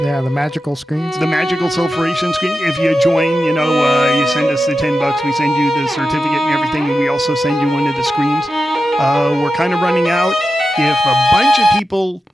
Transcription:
Already playing: B4
0.97 F#4
1.93 D#5
2.77 C#5
3.16 B4
3.60 B3 D#5
4.40 C#5
4.80 B4
5.00 G#4
5.18 A#4
5.96 D#4
6.87 B4
7.49 G#4
7.66 A#4
8.06 G#4
8.50 D#4
8.74 A#4
8.93 G#4
9.14 B4
9.33 A#4
9.68 G#4
9.88 B4
10.05 D#5
10.41 E5
10.60 F#5
10.76 D#5 G#5

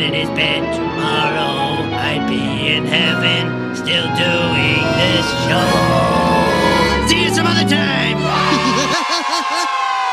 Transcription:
Already playing: E1 E2
0.00 C#4 E4 C#5
0.10 E3
0.21 A3
0.31 E3
0.42 C#3
0.52 E3
0.63 A3 E4 E5
0.74 E3
0.84 C#3 A4 A5
0.96 E3
1.06 A3
1.17 E3
1.27 G#1 G#2 B3 E4 G#4 G#5
1.91 F#4 F#5
2.04 E4 E5
2.13 A1 A2 A3 C#4 F#4 F#5
2.36 G#3
2.47 E4 E5
2.58 B1 B2 F#3 B3 D#4 D#5
3.94 E1 E2 G#4 G#5
4.17 E3 B3
4.38 E1 E2
4.60 E3 B3 F#4 F#5
4.81 E1 E2 E4 E5
5.03 E3 B3 D#4 D#5
5.24 E1 E2 E3 A3 C#4 C#5
5.46 E3 A3
5.67 E1 E2
5.88 E3 A3 E4 E5
6.09 E1 E2 A4 A5
6.31 E3 A3
6.52 G1 G2 E3 D4 B4 B5
6.95 A1 A2 F#3 D4
7.17 A4 A5
7.29 G4 G5
7.39 G3 C#4 F#4 F#5
7.74 E4 E5
7.86 D2 D3 F#3 D4 E4 E5
8.33 F#3 D4 D5

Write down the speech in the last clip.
in his bed tomorrow, I'd be in heaven still doing this show. See you some other time.